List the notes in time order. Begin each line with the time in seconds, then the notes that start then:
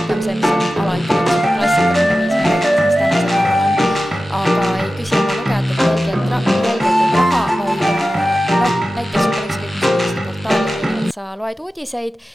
0.09 D2, cowbell, long guiro
0.43 D4 F4 A4, high conga, high timbale, short guiro
0.60 high conga, short guiro
0.76 A1, cowbell, low timbale, long guiro
0.94 low conga
1.09 A1 D4 F4 A4, low conga, low timbale, short guiro
1.26 D4 F5, low conga, low timbale, short guiro
1.43 D2 D4 G5, high conga, high timbale, long guiro
1.60 D4 F5
1.77 F2 D4 F4 A4, high conga, high timbale, short guiro
1.94 A3 D5, high timbale, short guiro
2.10 D2, high conga, high timbale, long guiro
2.29 C4 E5
2.44 A1 D4 F4 A4 F5, high conga, high timbale, low timbale, short guiro
2.61 A#3 D5, high timbale, short guiro
2.78 G1, high conga, high timbale, long guiro
2.96 C4 E5
3.11 A#1 D4 G4 A#4 F5, high conga, high timbale, short guiro
3.28 D4 G5, high timbale, short guiro
3.44 G1, high conga, high timbale, long guiro
3.77 D2 D4 G4 A#4, high conga, low conga, high timbale, low timbale, short guiro
3.95 high timbale, short guiro
4.11 G1, high conga, high timbale, long guiro
4.44 A#1 D4 G4 A#4, high conga, high timbale, short guiro
4.62 high timbale, short guiro
4.79 G1, high conga, high timbale, long guiro
5.11 D2 D4 G4 A#4, high conga, high timbale, short guiro
5.29 high timbale, short guiro
5.45 C2, high conga, high timbale, long guiro
5.78 E2 E4 G4 C5, high conga, high timbale, short guiro
5.97 short guiro
6.13 C2, low timbale, long guiro
6.30 low timbale
6.46 G2 E4 G4 C5, high conga, low conga, low timbale, short guiro
6.63 low timbale, short guiro
6.80 D2 F4 A5, high conga, high timbale, long guiro
7.12 F2 F4 A4 D5 C6, high conga, high timbale, short guiro
7.31 G4 A#5, high timbale, short guiro
7.46 D2 F4 A5, high conga, high timbale, long guiro
7.66 F4 A5
7.80 A1 D4 F4 A4 D5 G5, high conga, high timbale, short guiro
7.97 D4 F5, high timbale, short guiro
8.14 G1 D4 G5, high conga, high timbale, long guiro
8.47 A#1 G4 A#4 D5 A#5, high conga, high timbale, short guiro
8.64 low conga, high timbale, short guiro
8.82 G1, high conga, high timbale, long guiro
9.15 D2 G4 A#4 D5, high conga, low conga, high timbale, low timbale, short guiro
9.32 high timbale, short guiro
9.49 G1, high conga, high timbale, long guiro
9.82 A#1 G4 A#4 C5, high conga, high timbale, short guiro
9.99 high timbale, short guiro
10.16 G1, high conga, high timbale, long guiro
10.49 D2 G4 A#4 D5, high conga, high timbale, low timbale, short guiro
10.67 high timbale, short guiro
10.83 D2, high conga, high timbale, long guiro
11.02 high conga